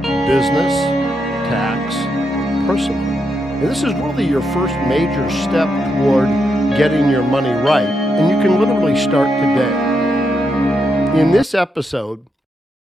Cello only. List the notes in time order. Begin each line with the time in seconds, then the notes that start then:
0.06 C#4
1.04 A#3
2.00 G#3
4.33 F3
5.28 G3
5.76 G#3
7.68 G#3
9.11 C#4
9.57 A#3
10.52 G#3